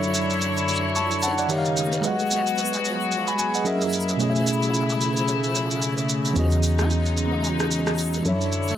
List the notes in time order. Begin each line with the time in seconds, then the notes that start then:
Already playing: F#2 D3 F#3 D4 E4 A4 C#5 E5
0.03 shaker
0.14 shaker
0.30 shaker
0.42 shaker
0.57 shaker
0.68 shaker
0.96 A5 C#6, shaker
1.11 shaker
1.22 F#5 A5, shaker
1.38 D5 F#5, shaker
1.48 C#3 D#3 G3 A#3 D#4 G4 C#5 E5, shaker
1.58 F5
1.65 shaker
1.77 shaker
1.92 shaker
2.01 F#3 G#3 B3 F#4 G#4 B4, shaker
2.05 D#5 F#5
2.19 shaker
2.31 shaker
2.47 shaker
2.58 shaker
2.73 shaker
2.85 shaker
3.12 shaker
3.27 G#5 B5, shaker
3.39 G#5, shaker
3.54 D#5 F#5, shaker
3.65 F#2 F#3 A#3 C#4 E4 G#4 A#4 D#5 E5, shaker
3.81 shaker
3.93 shaker
4.09 shaker
4.17 B2 C#3 A3 C#4, shaker
4.22 G#4 D#5
4.30 E5
4.35 shaker
4.47 shaker
4.63 shaker
4.74 shaker
4.90 shaker
5.01 shaker
5.17 shaker
5.28 shaker
5.44 shaker
5.55 shaker
5.71 shaker
5.82 shaker
5.98 shaker
6.09 shaker
6.25 shaker
6.33 E2 E3 F#3 G#3 B3 C#4 D#4 F#4, shaker
6.38 G#4 D#5
6.52 shaker
6.63 shaker
6.79 cross-stick, shaker
6.90 shaker
7.06 shaker
7.17 shaker
7.44 shaker
7.60 cross-stick, shaker
7.71 shaker
7.87 cross-stick, shaker
7.98 shaker
8.14 shaker
8.22 F#2 D3 E3 F#3 D4 E4 A4 C#5, shaker
8.27 F#3 C#5 E5
8.41 shaker
8.52 shaker
8.68 shaker